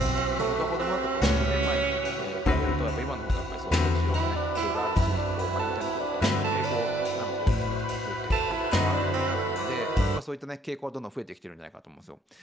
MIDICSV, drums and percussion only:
0, 0, Header, 1, 2, 480
1, 0, Start_track
1, 0, Tempo, 833797
1, 1422, Time_signature, 12, 3, 24, 8
1, 5881, End_track
2, 0, Start_track
2, 0, Title_t, "Drums"
2, 223, Note_on_c, 9, 51, 57
2, 281, Note_off_c, 9, 51, 0
2, 463, Note_on_c, 9, 51, 51
2, 521, Note_off_c, 9, 51, 0
2, 698, Note_on_c, 9, 51, 78
2, 709, Note_on_c, 9, 38, 102
2, 755, Note_off_c, 9, 51, 0
2, 767, Note_off_c, 9, 38, 0
2, 936, Note_on_c, 9, 51, 60
2, 994, Note_off_c, 9, 51, 0
2, 1179, Note_on_c, 9, 51, 60
2, 1237, Note_off_c, 9, 51, 0
2, 1414, Note_on_c, 9, 51, 71
2, 1417, Note_on_c, 9, 36, 101
2, 1472, Note_off_c, 9, 51, 0
2, 1475, Note_off_c, 9, 36, 0
2, 1656, Note_on_c, 9, 51, 55
2, 1713, Note_off_c, 9, 51, 0
2, 1898, Note_on_c, 9, 36, 76
2, 1898, Note_on_c, 9, 51, 61
2, 1956, Note_off_c, 9, 36, 0
2, 1956, Note_off_c, 9, 51, 0
2, 2138, Note_on_c, 9, 51, 78
2, 2149, Note_on_c, 9, 38, 115
2, 2195, Note_off_c, 9, 51, 0
2, 2207, Note_off_c, 9, 38, 0
2, 2380, Note_on_c, 9, 51, 56
2, 2438, Note_off_c, 9, 51, 0
2, 2618, Note_on_c, 9, 51, 59
2, 2630, Note_on_c, 9, 38, 33
2, 2676, Note_off_c, 9, 51, 0
2, 2688, Note_off_c, 9, 38, 0
2, 2858, Note_on_c, 9, 51, 75
2, 2859, Note_on_c, 9, 36, 104
2, 2915, Note_off_c, 9, 51, 0
2, 2916, Note_off_c, 9, 36, 0
2, 3101, Note_on_c, 9, 51, 60
2, 3159, Note_off_c, 9, 51, 0
2, 3342, Note_on_c, 9, 51, 59
2, 3400, Note_off_c, 9, 51, 0
2, 3579, Note_on_c, 9, 51, 80
2, 3591, Note_on_c, 9, 38, 103
2, 3637, Note_off_c, 9, 51, 0
2, 3648, Note_off_c, 9, 38, 0
2, 3819, Note_on_c, 9, 51, 63
2, 3877, Note_off_c, 9, 51, 0
2, 4058, Note_on_c, 9, 51, 64
2, 4115, Note_off_c, 9, 51, 0
2, 4298, Note_on_c, 9, 51, 79
2, 4301, Note_on_c, 9, 36, 103
2, 4355, Note_off_c, 9, 51, 0
2, 4358, Note_off_c, 9, 36, 0
2, 4539, Note_on_c, 9, 51, 62
2, 4597, Note_off_c, 9, 51, 0
2, 4779, Note_on_c, 9, 51, 61
2, 4780, Note_on_c, 9, 36, 79
2, 4836, Note_off_c, 9, 51, 0
2, 4838, Note_off_c, 9, 36, 0
2, 5014, Note_on_c, 9, 51, 80
2, 5026, Note_on_c, 9, 38, 109
2, 5072, Note_off_c, 9, 51, 0
2, 5083, Note_off_c, 9, 38, 0
2, 5258, Note_on_c, 9, 51, 54
2, 5316, Note_off_c, 9, 51, 0
2, 5499, Note_on_c, 9, 51, 58
2, 5557, Note_off_c, 9, 51, 0
2, 5736, Note_on_c, 9, 51, 81
2, 5739, Note_on_c, 9, 36, 110
2, 5793, Note_off_c, 9, 51, 0
2, 5797, Note_off_c, 9, 36, 0
2, 5881, End_track
0, 0, End_of_file